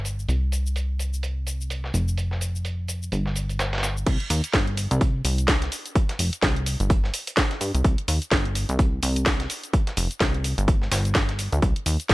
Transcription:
Already playing: analog synth bass G1
0.05 closed hi-hat, cabasa
0.19 cabasa
0.29 analog synth bass C2, closed hi-hat, cabasa
0.52 closed hi-hat, cabasa
0.66 cabasa
0.76 closed hi-hat, cabasa
0.99 closed hi-hat, cabasa
1.14 cabasa
1.23 closed hi-hat, cabasa
1.47 closed hi-hat, cabasa
1.61 cabasa
1.70 closed hi-hat, cabasa
1.84 snare
1.94 analog synth bass F1, closed hi-hat, cabasa
2.08 cabasa
2.18 closed hi-hat, cabasa
2.31 snare
2.41 closed hi-hat, cabasa
2.55 cabasa
2.65 closed hi-hat, cabasa
2.88 closed hi-hat, cabasa
3.03 cabasa
3.12 analog synth bass G1, closed hi-hat, cabasa
3.26 snare
3.36 closed hi-hat, cabasa
3.49 closed hi-hat, cabasa
3.59 snare, closed hi-hat, cabasa
3.73 snare, closed hi-hat
3.78 snare, closed hi-hat
3.83 snare, closed hi-hat, cabasa
3.97 cabasa
4.07 analog synth bass C2, kick, closed hi-hat, crash, cabasa
4.20 closed hi-hat
4.30 analog synth bass D#2, closed hi-hat, open hi-hat, cabasa
4.44 closed hi-hat, cabasa
4.54 analog synth bass G1, kick, snare, closed hi-hat, cabasa
4.67 closed hi-hat
4.77 closed hi-hat, open hi-hat, cabasa
4.91 analog synth bass C2, closed hi-hat, cabasa
5.01 kick, closed hi-hat, cabasa
5.25 analog synth bass C2, closed hi-hat, open hi-hat, cabasa
5.38 closed hi-hat, cabasa
5.48 kick, snare, closed hi-hat, cabasa
5.62 snare, closed hi-hat
5.72 closed hi-hat, open hi-hat, cabasa
5.86 closed hi-hat, cabasa
5.96 kick, closed hi-hat, cabasa
6.09 snare, closed hi-hat
6.19 analog synth bass F1, closed hi-hat, open hi-hat, cabasa
6.33 closed hi-hat, cabasa
6.42 analog synth bass C2, kick, snare, closed hi-hat, cabasa
6.56 closed hi-hat
6.66 closed hi-hat, open hi-hat, cabasa
6.80 analog synth bass G1, closed hi-hat, cabasa
6.90 kick, closed hi-hat, cabasa
7.04 snare
7.14 closed hi-hat, open hi-hat, cabasa
7.27 closed hi-hat, cabasa
7.37 kick, snare, closed hi-hat, cabasa
7.51 snare, closed hi-hat
7.61 analog synth bass G2, closed hi-hat, open hi-hat, cabasa
7.74 analog synth bass C2, closed hi-hat, cabasa
7.84 analog synth bass C2, kick, closed hi-hat, cabasa
7.98 closed hi-hat
8.08 analog synth bass D#2, closed hi-hat, open hi-hat, cabasa
8.22 closed hi-hat, cabasa
8.31 analog synth bass G1, kick, snare, closed hi-hat, cabasa
8.45 closed hi-hat
8.55 closed hi-hat, open hi-hat, cabasa
8.69 analog synth bass C2, closed hi-hat, cabasa
8.79 kick, closed hi-hat, cabasa
9.03 analog synth bass C2, closed hi-hat, open hi-hat, cabasa
9.16 closed hi-hat, cabasa
9.26 kick, snare, closed hi-hat, cabasa
9.40 snare, closed hi-hat
9.50 closed hi-hat, open hi-hat, cabasa
9.64 closed hi-hat, cabasa
9.73 kick, closed hi-hat, cabasa
9.87 snare, closed hi-hat
9.97 analog synth bass F1, closed hi-hat, open hi-hat, cabasa
10.11 closed hi-hat, cabasa
10.20 analog synth bass C2, kick, snare, closed hi-hat, cabasa
10.34 closed hi-hat
10.44 closed hi-hat, open hi-hat, cabasa
10.58 analog synth bass G1, closed hi-hat, cabasa
10.68 kick, closed hi-hat, cabasa
10.82 snare
10.92 analog synth bass G1, snare, closed hi-hat, open hi-hat, cabasa
11.05 closed hi-hat, cabasa
11.15 kick, snare, closed hi-hat, cabasa
11.29 snare, closed hi-hat
11.39 closed hi-hat, open hi-hat, cabasa
11.52 analog synth bass D2, closed hi-hat, cabasa
11.62 analog synth bass C2, kick, closed hi-hat, cabasa
11.76 closed hi-hat
11.86 analog synth bass D#2, closed hi-hat, open hi-hat, cabasa
12.00 closed hi-hat, cabasa
12.09 analog synth bass G1, kick, snare, closed hi-hat

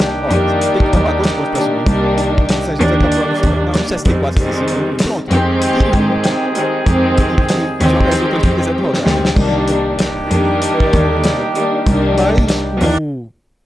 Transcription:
Already playing: cello C2, horn section D#3 D4 G4, string section D4
0.00 snare
0.28 cello F2, string section D#3 G3 A#3 D4, closed hi-hat
0.61 closed hi-hat
0.80 kick
0.93 cello D#2, kick, closed hi-hat
1.24 snare, closed hi-hat
1.53 string section D#3 G3 A#3 D4, closed hi-hat
1.86 cello C2, string section D#3 G3 A#3 D4, kick, closed hi-hat
2.18 closed hi-hat
2.38 kick
2.49 snare, closed hi-hat
2.78 cello D#2, string section D#3 G3 A#3 D4, closed hi-hat
3.01 kick
3.12 closed hi-hat
3.43 cello D#2, kick, closed hi-hat
3.74 snare, closed hi-hat
4.05 cello F2, string section D#3 G3 G#3 C4, kick, closed hi-hat
4.36 string section D#3 G3 G#3 C4, kick, closed hi-hat
4.68 closed hi-hat
4.99 snare, closed hi-hat
5.30 cello F2, string section D#3 G#3 C4 G4, horn section D#3 C4 G#4, closed hi-hat
5.62 closed hi-hat
5.80 kick
5.93 cello G#2, kick, closed hi-hat
6.24 snare, closed hi-hat
6.55 string section D#3 G3 G#3 C4, closed hi-hat
6.85 cello F2, string section D#3 G#3 C4 G4, kick, closed hi-hat
7.17 kick, closed hi-hat
7.38 kick
7.49 snare, closed hi-hat
7.80 cello D#2, string section D#3 G#3 C4 G4, closed hi-hat
8.00 kick
8.12 closed hi-hat
8.43 cello F2, kick, closed hi-hat
8.94 snare
9.03 cello D2, string section D#3 G3 G#3 C4, snare
9.25 snare
9.35 cello C2, string section D#3 G3 A#3 D4, horn section D#3 D4 G4, kick, splash
9.68 closed hi-hat
9.99 snare, closed hi-hat
10.29 cello F2, string section D#3 G3 A#3 D4, closed hi-hat
10.62 closed hi-hat
10.80 kick
10.93 cello D#2, kick, closed hi-hat
11.24 snare, closed hi-hat
11.54 string section D#3 G3 A#3 D4, closed hi-hat
11.86 cello C2, string section D#3 G3 A#3 D4, kick, closed hi-hat
12.18 closed hi-hat
12.38 kick
12.48 snare, closed hi-hat
12.78 cello D#2, string section D#3 G3 A#3 D4, open hi-hat

